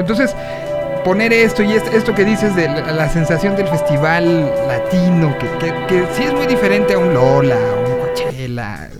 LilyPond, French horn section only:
\new Staff \with { instrumentName = "French horn section" } { \time 4/4 \key e \major \tempo 4 = 58 d''16 e''16 d''16 cis''16 b'4 e''4 d''4 | cis''4 b'2. | }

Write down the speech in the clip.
Entonces, poner esto y esto, esto que dices de la, la, sensación del festival latino, que, que, que, sí es muy diferente a un Lola, a un Coachella.